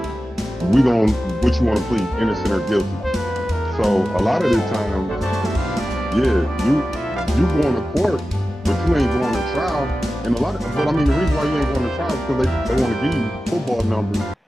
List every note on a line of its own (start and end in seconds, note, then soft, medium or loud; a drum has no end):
0.00 0.37 C2 loud
0.00 0.24 E4 medium
0.00 ride medium
0.04 0.27 A2 soft
0.04 1.41 E3 medium
0.04 0.28 G3 soft
0.04 1.41 A3 medium
0.04 0.28 C4 soft
0.04 2.78 C4 medium
0.04 0.29 E4 medium
0.04 1.41 G4 medium
0.04 kick soft
0.38 0.72 A1 loud
0.38 0.62 A2 medium
0.38 0.62 G3 medium
0.38 0.62 C4 medium
0.38 0.63 E4 medium
0.38 kick soft
0.38 snare medium
0.38 hi-hat pedal medium
0.38 ride medium
0.60 0.72 G3 medium
0.60 0.72 A3 medium
0.60 0.72 C4 medium
0.60 0.72 E4 medium
0.60 0.72 A4 medium
0.60 ride medium
0.72 1.06 B1 medium
0.72 0.97 A2 soft
0.72 0.97 G3 soft
0.72 0.97 C4 soft
0.72 0.97 E4 medium
0.72 kick soft
0.72 ride medium
0.76 0.95 A#4 medium
0.97 1.13 A4 medium
1.07 1.28 C2 loud
1.07 1.30 A2 medium
1.07 1.31 G3 medium
1.07 1.31 C4 medium
1.07 1.31 E4 medium
1.07 kick soft
1.07 snare medium
1.07 hi-hat pedal medium
1.07 ride medium
1.11 1.65 C5 medium
1.29 muted upright bass stroke soft
1.29 ride medium
1.41 1.75 D2 loud
1.41 1.65 D3 soft
1.41 4.15 D3 medium
1.41 2.79 A3 medium
1.41 1.66 A3 soft
1.41 1.66 C4 soft
1.41 2.79 F#4 medium
1.41 1.66 F#4 soft
1.41 kick soft
1.41 ride medium
1.66 1.81 C5 medium
1.76 1.96 B1 loud
1.76 2.00 D3 medium
1.76 2.00 A3 medium
1.76 2.00 C4 medium
1.76 2.00 F#4 medium
1.76 2.15 A4 medium
1.76 kick soft
1.76 snare medium
1.76 hi-hat pedal medium
1.76 ride medium
1.98 muted upright bass stroke soft
1.98 ride medium
2.10 2.22 C2 medium
2.10 2.34 D3 soft
2.10 2.34 A3 soft
2.10 2.34 C4 medium
2.10 2.35 F#4 medium
2.10 2.35 A#4 loud
2.10 kick soft
2.22 2.33 A1 medium
2.33 2.45 F#1 medium
2.33 2.44 F#3 medium
2.33 2.44 A3 medium
2.33 2.45 C4 medium
2.33 2.44 D4 medium
2.33 2.45 A4 medium
2.33 2.50 A4 medium
2.45 2.65 D2 medium
2.45 2.68 D3 medium
2.45 2.69 A3 medium
2.45 2.69 C4 medium
2.45 2.69 F#4 medium
2.45 2.82 C5 medium
2.45 kick soft
2.45 snare medium
2.45 hi-hat pedal medium
2.45 ride medium
2.66 muted upright bass stroke soft
2.66 snare soft
2.66 ride medium
2.79 3.03 G2 medium
2.79 2.92 G2 loud
2.79 3.03 F3 medium
2.79 3.48 G3 medium
2.79 4.16 B3 medium
2.79 3.03 B3 medium
2.79 3.04 D4 medium
2.79 3.48 F4 medium
2.79 kick soft
2.79 ride medium
2.92 3.03 F2 medium
3.03 3.14 D2 medium
3.03 3.18 C5 loud
3.14 3.48 F2 loud
3.14 3.38 G2 medium
3.14 3.38 F3 medium
3.14 3.38 B3 medium
3.14 3.38 D4 medium
3.14 3.53 B4 loud
3.14 kick soft
3.14 snare medium
3.14 hi-hat pedal medium
3.14 ride medium
3.36 ride medium
3.48 3.82 E2 medium
3.48 3.72 E3 soft
3.48 4.16 G#3 medium
3.48 3.72 B3 medium
3.48 3.73 D4 medium
3.48 4.17 E4 medium
3.48 3.73 G#4 medium
3.48 kick soft
3.48 ride medium
3.52 3.72 A#4 loud
3.72 3.87 G#4 medium
3.83 4.17 G#2 loud
3.83 4.06 E3 medium
3.83 4.06 B3 medium
3.83 4.06 D4 medium
3.83 4.06 G#4 medium
3.83 4.42 B4 medium
3.83 kick soft
3.83 snare medium
3.83 hi-hat pedal medium
3.83 ride medium
4.06 ride soft
4.17 4.40 A2 medium
4.17 4.51 A2 loud
4.17 4.85 C3 medium
4.17 4.41 G3 medium
4.17 4.86 G3 medium
4.17 4.85 A3 medium
4.17 4.41 C4 medium
4.17 4.41 E4 medium
4.17 4.87 E4 medium
4.17 kick soft
4.17 ride medium
4.40 4.57 C5 loud
4.40 ride medium
4.52 4.86 G2 medium
4.52 4.75 A2 medium
4.52 4.75 G3 medium
4.52 4.76 C4 medium
4.52 4.76 E4 medium
4.52 5.10 A4 loud
4.52 kick soft
4.52 snare medium
4.52 hi-hat pedal medium
4.52 ride medium
4.74 snare medium
4.74 ride medium
4.86 4.98 D2 medium
4.86 5.38 C3 medium
4.86 5.09 D3 soft
4.86 5.38 F#3 medium
4.86 5.38 A3 medium
4.86 5.10 A3 medium
4.86 5.10 C4 medium
4.86 5.38 D4 medium
4.86 5.11 F#4 medium
4.86 kick soft
4.98 5.08 C2 medium
5.08 5.20 A1 medium
5.08 5.20 F#3 medium
5.08 5.14 A3 medium
5.08 5.20 A3 medium
5.08 5.14 C4 medium
5.08 5.20 C4 medium
5.08 5.20 D4 medium
5.08 5.15 D4 medium
5.08 5.14 F#4 medium
5.08 5.20 A4 medium
5.08 5.15 A4 medium
5.08 5.15 C5 medium
5.08 5.15 F#5 medium
5.20 5.54 F#2 loud
5.20 5.41 C3 medium
5.20 5.44 D3 medium
5.20 5.41 F#3 loud
5.20 5.41 A3 loud
5.20 5.44 A3 medium
5.20 5.45 C4 medium
5.20 5.41 F#4 loud
5.20 5.45 F#4 medium
5.20 5.41 C5 loud
5.20 5.41 D5 medium
5.20 5.41 A5 loud
5.20 snare medium
5.20 hi-hat pedal medium
5.32 snare medium
5.41 5.54 F3 medium
5.41 5.54 G3 medium
5.41 5.54 B3 medium
5.41 5.56 C4 medium
5.41 5.55 D4 medium
5.41 5.55 E4 medium
5.41 5.56 F#4 medium
5.41 5.55 A4 medium
5.41 5.56 E5 loud
5.41 snare medium
5.52 5.68 B1 loud
5.52 5.78 G2 soft
5.52 11.01 D3 medium
5.52 5.79 F3 medium
5.52 13.76 G3 medium
5.52 5.74 B3 medium
5.52 11.01 B3 medium
5.52 5.73 D4 loud
5.52 5.77 D4 medium
5.52 5.76 F4 loud
5.52 8.28 F4 medium
5.52 5.76 G4 medium
5.52 5.77 B4 medium
5.52 5.77 F5 loud
5.52 kick medium
5.52 crash medium
5.57 5.79 B3 soft
5.57 5.79 D4 medium
5.67 5.77 G1 medium
5.74 5.88 F1 medium
5.74 6.23 F3 medium
5.74 6.23 B3 medium
5.74 6.24 B3 medium
5.74 6.23 D4 medium
5.74 6.23 F4 loud
5.74 6.24 G4 medium
5.74 6.24 D5 loud
5.74 snare medium
5.74 ride medium
5.89 6.23 C2 loud
5.89 6.13 G2 medium
5.89 6.13 F3 medium
5.89 6.13 B3 medium
5.89 6.13 D4 medium
5.89 hi-hat pedal medium
6.12 ride medium
6.23 6.58 D2 medium
6.23 6.47 G2 soft
6.23 6.47 F3 medium
6.23 6.46 A3 medium
6.23 6.48 B3 soft
6.23 6.45 C4 medium
6.23 6.46 D4 medium
6.23 6.48 D4 medium
6.23 6.45 F4 medium
6.23 6.46 C5 loud
6.23 kick soft
6.23 ride medium
6.44 6.92 F3 medium
6.44 6.92 B3 medium
6.44 6.93 B3 medium
6.44 6.92 D4 medium
6.44 6.92 F4 medium
6.44 6.93 G4 medium
6.44 6.93 D5 medium
6.58 6.92 C2 medium
6.58 6.81 G2 medium
6.58 6.82 F3 medium
6.58 6.82 B3 medium
6.58 6.82 D4 medium
6.58 kick soft
6.58 snare medium
6.58 hi-hat pedal medium
6.58 ride medium
6.92 7.26 B1 medium
6.92 7.16 G2 medium
6.92 7.16 F3 medium
6.92 7.17 B3 medium
6.92 7.15 C4 medium
6.92 7.17 D4 medium
6.92 7.14 E4 medium
6.92 7.15 F4 medium
6.92 7.15 A4 medium
6.92 7.15 E5 loud
6.92 kick soft
6.92 ride medium
7.14 7.20 B3 medium
7.14 7.20 D4 medium
7.14 7.21 D4 medium
7.14 7.20 F4 medium
7.14 7.21 G4 medium
7.14 7.21 B4 medium
7.14 7.21 F5 loud
7.27 7.61 D2 loud
7.27 7.50 G2 medium
7.27 7.51 F3 medium
7.27 7.92 B3 medium
7.27 7.51 B3 medium
7.27 7.92 D4 medium
7.27 7.51 D4 medium
7.27 7.92 F4 medium
7.27 7.92 G4 medium
7.27 7.92 B4 medium
7.27 7.92 D5 medium
7.27 7.92 G5 medium
7.27 kick soft
7.27 snare medium
7.27 hi-hat pedal medium
7.27 ride medium
7.50 ride medium
7.62 7.95 E2 loud
7.62 7.85 G2 soft
7.62 7.85 F3 medium
7.62 7.86 B3 medium
7.62 7.86 D4 medium
7.62 kick soft
7.62 ride medium
7.96 8.30 F2 loud
7.96 8.20 G2 medium
7.96 8.20 F3 medium
7.96 8.21 B3 medium
7.96 8.21 D4 medium
7.96 kick soft
7.96 snare medium
7.96 hi-hat pedal medium
7.96 ride medium
8.19 ride soft
8.29 8.51 G2 loud
8.29 8.54 G2 medium
8.29 8.54 F3 medium
8.29 8.55 B3 medium
8.29 13.76 D4 medium
8.29 kick soft
8.29 ride medium
8.34 8.55 D4 medium
8.52 muted upright bass stroke soft
8.65 8.98 F2 loud
8.65 8.88 G2 medium
8.65 8.88 F3 medium
8.65 8.97 B3 medium
8.65 8.88 B3 medium
8.65 8.97 D4 medium
8.65 8.89 D4 medium
8.65 8.97 F4 medium
8.65 8.97 G4 medium
8.65 8.97 B4 medium
8.65 8.97 F5 medium
8.65 kick soft
8.65 snare loud
8.65 hi-hat pedal medium
8.65 ride medium
8.87 kick medium
8.87 ride soft
8.98 9.19 D2 medium
8.98 9.23 G2 medium
8.98 9.23 F3 medium
8.98 9.21 B3 medium
8.98 9.24 B3 medium
8.98 9.21 D4 medium
8.98 9.19 F4 medium
8.98 9.20 G4 medium
8.98 9.20 B4 medium
8.98 9.20 D5 loud
8.98 9.21 G5 loud
8.98 kick soft
8.98 ride medium
9.03 9.24 D4 medium
9.10 snare soft
9.18 9.32 A3 medium
9.18 9.32 F4 medium
9.18 9.32 B4 medium
9.18 9.32 D5 medium
9.18 9.34 A5 loud
9.18 muted upright bass stroke soft
9.18 snare medium
9.30 9.67 C2 medium
9.30 9.65 B3 medium
9.30 9.65 D4 medium
9.30 9.67 F4 medium
9.30 9.67 G4 loud
9.30 9.68 B4 medium
9.30 9.67 D5 loud
9.30 9.68 G5 loud
9.30 kick soft
9.30 snare medium
9.30 hi-hat pedal medium
9.30 ride medium
9.35 9.57 G2 medium
9.35 9.57 F3 medium
9.35 9.58 B3 medium
9.35 9.58 D4 medium
9.55 ride medium
9.66 10.01 B1 loud
9.66 9.91 G2 soft
9.66 10.19 F3 medium
9.66 9.92 F3 medium
9.66 10.19 B3 medium
9.66 10.20 B3 medium
9.66 9.92 B3 soft
9.66 10.19 D4 medium
9.66 10.20 F4 medium
9.66 10.20 G4 medium
9.66 10.20 D5 medium
9.66 kick soft
9.66 ride medium
9.71 9.92 D4 medium
9.90 kick medium
10.02 10.36 A1 loud
10.02 10.26 G2 medium
10.02 10.26 F3 medium
10.02 10.26 B3 medium
10.02 10.26 D4 medium
10.02 kick soft
10.02 snare loud
10.02 hi-hat pedal medium
10.02 ride loud
10.24 ride medium
10.36 10.70 G1 medium
10.36 10.60 G2 medium
10.36 10.60 F3 medium
10.36 10.61 B3 medium
10.36 10.61 D4 medium
10.36 kick soft
10.36 ride medium
10.48 snare soft
10.60 10.71 B3 medium
10.60 10.71 D4 medium
10.60 10.72 D4 medium
10.60 10.71 F4 medium
10.60 10.72 G4 medium
10.60 10.72 B4 medium
10.60 10.72 F5 loud
10.60 snare medium
10.70 11.04 B1 loud
10.70 10.94 G2 medium
10.70 10.95 F3 medium
10.70 10.95 B3 medium
10.70 10.82 B3 medium
10.70 10.95 D4 medium
10.70 10.83 D4 medium
10.70 10.82 G4 loud
10.70 10.83 D5 loud
10.70 hi-hat pedal medium
10.70 mid tom medium
10.74 10.84 F4 medium
10.74 10.84 B4 medium
10.74 10.84 G5 loud
10.83 mid tom medium
10.94 11.00 F3 medium
10.94 11.00 B3 medium
10.94 11.01 B3 medium
10.94 11.00 D4 medium
10.94 11.01 F4 medium
10.94 11.01 G4 medium
10.94 11.01 D5 loud
10.94 mid tom medium
11.04 11.39 C2 loud
11.04 13.77 C3 medium
11.04 11.28 C3 soft
11.04 11.29 G3 medium
11.04 11.27 G3 medium
11.04 11.29 A#3 medium
11.04 11.27 A#3 loud
11.04 11.27 C4 medium
11.04 11.29 E4 medium
11.04 11.27 E4 medium
11.04 11.27 G4 medium
11.04 13.77 A#4 medium
11.04 11.27 A#4 medium
11.04 11.27 E5 loud
11.04 kick medium
11.04 crash medium
11.27 11.72 G3 medium
11.27 11.72 A#3 medium
11.27 11.73 C4 medium
11.27 11.72 D4 medium
11.27 11.73 G4 medium
11.27 11.73 A#4 medium
11.27 11.73 D5 loud
11.27 kick loud
11.27 crash medium
11.39 11.73 D2 loud
11.39 11.63 C3 medium
11.39 11.63 G3 medium
11.39 11.63 A#3 medium
11.39 11.64 E4 medium
11.39 hi-hat pedal medium
11.62 kick medium
11.62 ride medium
11.72 12.08 E2 medium
11.72 11.97 C3 medium
11.72 11.97 E3 medium
11.72 11.98 G3 soft
11.72 11.96 G3 medium
11.72 11.98 A#3 medium
11.72 11.97 A#3 medium
11.72 11.97 C4 medium
11.72 11.96 G4 medium
11.72 11.75 B4 medium
11.72 11.97 C5 loud
11.72 kick soft
11.72 ride medium
11.76 11.97 E4 medium
11.76 11.98 E4 medium
11.97 12.40 G3 medium
11.97 12.40 A#3 medium
11.97 12.41 C4 medium
11.97 12.41 D4 medium
11.97 12.41 G4 medium
11.97 12.41 A#4 medium
11.97 12.41 D5 medium
12.09 12.42 C2 medium
12.09 12.32 C3 medium
12.09 12.33 G3 medium
12.09 12.33 A#3 medium
12.09 12.33 E4 medium
12.09 kick soft
12.09 snare medium
12.09 hi-hat pedal medium
12.09 ride medium
12.43 12.56 E2 loud
12.43 12.67 C3 soft
12.43 12.65 G3 medium
12.43 12.67 G3 medium
12.43 12.65 A#3 loud
12.43 12.67 A#3 soft
12.43 12.65 C4 medium
12.43 12.65 E4 medium
12.43 12.67 E4 medium
12.43 12.64 G4 medium
12.43 12.65 A#4 medium
12.43 12.66 E5 loud
12.43 kick soft
12.43 ride medium
12.55 12.66 C2 medium
12.65 12.77 A#1 medium
12.65 12.77 D4 medium
12.65 12.77 F4 medium
12.65 12.77 G4 medium
12.65 12.77 A#4 medium
12.65 12.77 F5 medium
12.65 snare medium
12.77 13.11 F2 medium
12.77 13.00 C3 medium
12.77 13.01 G3 medium
12.77 13.46 A#3 medium
12.77 13.01 A#3 medium
12.77 13.46 E4 medium
12.77 13.47 E4 medium
12.77 13.01 E4 medium
12.77 13.46 G4 medium
12.77 13.47 A#4 medium
12.77 13.47 C5 medium
12.77 13.47 G5 loud
12.77 kick soft
12.77 snare medium
12.77 hi-hat pedal medium
12.77 ride medium
13.11 13.32 G2 loud
13.11 13.35 C3 soft
13.11 13.35 G3 soft
13.11 13.36 A#3 medium
13.11 13.36 E4 medium
13.11 kick soft
13.11 ride medium
13.34 muted upright bass stroke soft
13.46 13.79 A2 loud
13.46 13.69 C3 medium
13.46 13.70 G3 medium
13.46 13.70 A#3 medium
13.46 13.70 E4 medium
13.46 kick soft
13.46 snare medium
13.46 hi-hat pedal medium
13.46 ride medium
13.67 ride medium
13.79 14.13 G2 loud
13.79 14.03 G2 medium
13.79 14.34 D3 medium
13.79 14.04 F3 medium
13.79 14.34 G3 medium
13.79 14.34 B3 medium
13.79 14.04 B3 medium
13.79 14.05 D4 medium
13.79 14.34 F4 medium
13.79 kick soft
13.79 ride medium
14.14 14.34 F2 medium
14.14 14.34 G2 medium
14.14 14.34 F3 medium
14.14 14.34 B3 medium
14.14 14.34 D4 medium
14.14 14.34 F4 medium
14.14 14.34 G4 medium
14.14 14.34 B4 medium
14.14 14.34 F5 medium
14.14 kick soft
14.14 snare medium
14.14 hi-hat pedal medium
14.14 ride medium
14.18 14.34 D4 medium